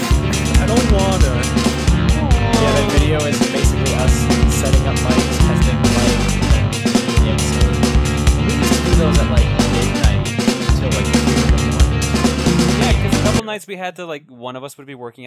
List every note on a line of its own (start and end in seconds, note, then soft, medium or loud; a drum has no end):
0.02 0.10 F4 medium
0.02 snare medium
0.11 1.84 D2 medium
0.11 kick loud
0.11 closed hi-hat medium
0.24 0.28 G3 medium
0.33 0.42 G3 medium
0.33 closed hi-hat medium
0.45 0.88 A#3 medium
0.45 closed hi-hat soft
0.54 kick loud
0.54 closed hi-hat medium
0.68 closed hi-hat soft
0.77 snare loud
0.77 closed hi-hat medium
0.90 kick loud
0.99 1.08 A#3 loud
0.99 closed hi-hat medium
1.12 closed hi-hat medium
1.21 kick loud
1.21 closed hi-hat loud
1.34 1.55 A#3 medium
1.43 closed hi-hat medium
1.56 1.64 F4 medium
1.56 snare medium
1.64 1.86 C4 medium
1.64 snare loud
1.64 closed hi-hat medium
1.78 snare soft
1.87 2.28 D2 medium
1.87 2.08 F3 medium
1.87 kick loud
1.87 closed hi-hat medium
2.09 2.18 A#3 loud
2.09 kick loud
2.09 closed hi-hat medium
2.31 2.83 G1 loud
2.31 2.53 G3 medium
2.31 kick loud
2.31 closed hi-hat medium
2.53 2.65 D4 medium
2.53 snare loud
2.53 closed hi-hat loud
2.66 2.73 G4 medium
2.66 snare medium
2.76 2.85 G3 medium
2.76 closed hi-hat medium
2.88 2.92 D4 medium
2.88 snare soft
2.97 3.15 G1 loud
2.97 3.07 G3 medium
2.97 kick loud
2.97 closed hi-hat medium
3.20 3.32 A#3 medium
3.20 closed hi-hat medium
3.32 snare medium
3.41 3.53 C4 loud
3.41 snare loud
3.41 closed hi-hat medium
3.55 3.63 F4 medium
3.55 snare medium
3.64 5.37 D2 medium
3.64 kick loud
3.64 closed hi-hat medium
3.77 3.81 G3 medium
3.86 3.95 G3 medium
3.86 closed hi-hat medium
3.99 4.42 A#3 medium
3.99 closed hi-hat soft
4.08 kick loud
4.08 closed hi-hat medium
4.20 closed hi-hat soft
4.30 snare loud
4.30 closed hi-hat medium
4.43 kick loud
4.52 4.61 A#3 loud
4.52 closed hi-hat medium
4.65 closed hi-hat soft
4.73 kick loud
4.73 closed hi-hat medium
4.87 5.08 A#3 medium
4.96 closed hi-hat medium
5.09 5.17 F4 medium
5.09 snare medium
5.18 5.39 C4 medium
5.18 snare loud
5.18 closed hi-hat medium
5.31 snare medium
5.40 5.81 D2 medium
5.40 5.61 F3 medium
5.40 kick loud
5.40 closed hi-hat medium
5.62 5.71 A#3 loud
5.62 kick loud
5.62 closed hi-hat medium
5.84 6.06 G1 loud
5.84 6.05 G3 medium
5.84 snare loud
5.84 closed hi-hat medium
5.90 snare medium
5.90 closed hi-hat medium
5.97 snare loud
5.97 closed hi-hat medium
6.02 snare medium
6.02 closed hi-hat medium
6.07 6.37 G1 loud
6.07 6.19 D4 medium
6.07 snare loud
6.07 closed hi-hat medium
6.19 6.26 G4 medium
6.19 snare medium
6.28 6.37 G3 medium
6.28 closed hi-hat medium
6.41 6.48 G1 loud
6.41 6.45 D4 medium
6.41 snare soft
6.50 6.68 G1 loud
6.50 6.59 G3 medium
6.50 kick loud
6.50 closed hi-hat medium
6.72 6.84 A#3 medium
6.72 closed hi-hat medium
6.85 snare medium
6.95 7.06 C4 loud
6.95 snare loud
6.95 closed hi-hat loud
7.07 7.16 F4 medium
7.07 snare medium
7.17 8.90 D2 medium
7.17 kick medium
7.17 closed hi-hat medium
7.29 7.33 G3 medium
7.38 7.48 G3 medium
7.38 closed hi-hat medium
7.51 7.94 A#3 medium
7.51 closed hi-hat soft
7.61 kick loud
7.61 closed hi-hat medium
7.73 closed hi-hat soft
7.83 snare loud
7.83 closed hi-hat loud
7.95 kick loud
8.05 8.14 A#3 loud
8.05 closed hi-hat medium
8.17 closed hi-hat soft
8.27 kick loud
8.27 closed hi-hat loud
8.40 8.60 A#3 medium
8.49 closed hi-hat medium
8.62 8.70 F4 medium
8.62 snare medium
8.71 8.92 C4 medium
8.71 snare loud
8.71 closed hi-hat medium
8.84 snare medium
8.93 9.34 D2 medium
8.93 9.14 F3 medium
8.93 kick medium
8.93 closed hi-hat medium
9.15 9.24 A#3 loud
9.15 kick loud
9.15 closed hi-hat loud
9.37 9.89 G1 loud
9.37 9.58 G3 medium
9.37 kick loud
9.37 closed hi-hat medium
9.59 9.71 D4 medium
9.59 snare loud
9.59 closed hi-hat medium
9.72 9.79 G4 medium
9.72 snare medium
9.81 9.90 G3 medium
9.81 closed hi-hat medium
9.94 9.98 D4 medium
9.94 snare soft
10.03 10.22 G1 loud
10.03 10.12 G3 medium
10.03 kick loud
10.03 closed hi-hat loud
10.25 10.37 A#3 medium
10.25 closed hi-hat medium
10.39 snare medium
10.47 10.59 C4 loud
10.47 snare loud
10.47 closed hi-hat medium
10.60 10.69 F4 medium
10.60 snare medium
10.69 12.42 D2 medium
10.69 kick loud
10.69 closed hi-hat medium
10.82 10.86 G3 medium
10.92 11.01 G3 medium
10.92 closed hi-hat medium
11.04 11.47 A#3 medium
11.04 closed hi-hat soft
11.13 snare loud
11.13 closed hi-hat medium
11.27 snare loud
11.27 closed hi-hat medium
11.36 snare loud
11.36 closed hi-hat medium
11.49 kick loud
11.58 11.67 A#3 loud
11.58 closed hi-hat medium
11.72 closed hi-hat soft
11.80 kick loud
11.80 closed hi-hat medium
11.93 12.13 A#3 medium
12.02 closed hi-hat medium
12.14 12.23 F4 medium
12.14 snare medium
12.24 12.45 C4 medium
12.24 snare loud
12.24 closed hi-hat medium
12.37 snare soft
12.46 12.87 D2 medium
12.46 12.67 F3 medium
12.46 snare loud
12.46 closed hi-hat medium
12.59 snare loud
12.59 closed hi-hat medium
12.68 12.77 A#3 loud
12.68 snare loud
12.68 closed hi-hat medium
12.81 snare loud
12.81 closed hi-hat medium
12.90 13.40 G1 loud
12.90 13.11 G3 medium
12.90 kick loud
12.90 closed hi-hat medium
13.12 13.24 D4 medium
13.12 snare loud
13.12 closed hi-hat medium
13.25 13.32 G4 medium
13.25 snare loud
13.25 closed hi-hat medium
13.34 13.40 G3 medium
13.34 snare loud
13.34 closed hi-hat medium